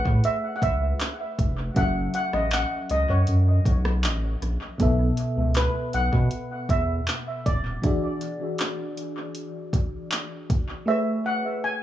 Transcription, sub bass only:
0.06 0.21 A2 medium
0.62 0.94 C#2 medium
1.39 1.70 F1 medium
1.76 2.08 F#1 loud
2.33 2.65 A1 medium
2.90 3.06 C#2 medium
3.09 3.25 F#2 medium
3.28 3.60 F#2 loud
3.65 4.06 B1 medium
4.04 4.36 A1 loud
4.42 4.58 A#1 medium
4.80 5.12 B1 loud
5.37 5.69 C#2 medium
5.94 6.10 B1 medium
6.13 6.29 B2 medium
6.69 7.01 E2 medium
7.46 7.78 D#1 medium

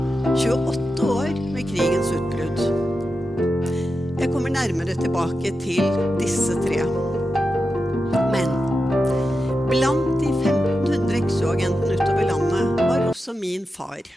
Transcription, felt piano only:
0.00 1.04 C2 medium
0.00 0.21 C4 medium
0.00 0.21 E4 medium
0.00 0.22 G4 medium
0.00 0.20 G5 loud
0.24 0.98 C4 medium
0.24 0.98 E4 medium
0.24 0.98 G4 medium
0.24 0.60 E5 medium
1.02 1.77 G2 medium
1.79 2.53 A#3 medium
1.79 2.54 F4 medium
1.79 2.54 G4 medium
1.79 2.53 C5 loud
2.57 3.34 A#3 soft
2.57 3.34 F4 soft
2.57 3.34 G4 soft
2.57 3.34 D5 medium
3.37 4.15 F2 medium
3.37 4.16 A4 medium
4.17 4.94 C4 soft
4.17 4.94 F4 soft
4.17 4.94 A4 soft
4.98 5.74 C4 soft
4.98 5.74 F4 soft
4.98 5.75 A4 soft
5.78 8.09 G2 medium
5.78 7.32 D5 medium
5.98 6.29 A#4 medium
6.17 6.48 F4 medium
6.36 6.68 A#3 medium
6.56 6.88 G4 medium
6.75 7.07 A#4 medium
6.95 7.15 C5 soft
7.14 7.47 A#4 medium
7.34 7.66 G4 medium
7.34 8.09 G5 medium
7.54 7.86 A#4 medium
7.75 8.06 F4 medium
7.93 8.13 A#3 medium
8.12 10.41 C2 medium
8.12 8.87 E5 loud
8.32 8.63 C5 medium
8.52 8.83 E4 medium
8.71 9.02 C4 medium
8.90 9.21 G4 medium
8.90 9.28 D5 medium
9.10 9.41 C5 medium
9.29 9.49 D5 soft
9.49 9.68 C5 medium
9.67 9.99 G4 medium
9.67 9.86 C5 medium
9.87 10.18 C5 medium
10.06 10.37 E4 medium
10.26 10.45 C4 medium
10.45 12.74 G2 medium
10.45 11.97 D5 medium
10.64 10.95 A#4 medium
10.83 11.14 F4 medium
11.02 11.34 A#3 medium
11.22 11.53 G4 medium
11.42 11.73 A#4 medium
11.61 11.81 C5 soft
11.82 12.13 A#4 medium
12.00 12.32 G4 medium
12.00 12.74 G5 medium
12.21 12.52 A#4 medium
12.40 12.70 F4 medium
12.59 12.78 A#3 medium
12.78 13.13 F2 medium
12.78 13.13 E5 loud
12.98 13.13 A4 medium

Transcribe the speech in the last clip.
28 år med krigens utbrudd. Jeg kommer nærmere tilbake til disse tre. Men Blant de 1500 Exo-agentene utover landet var også min far,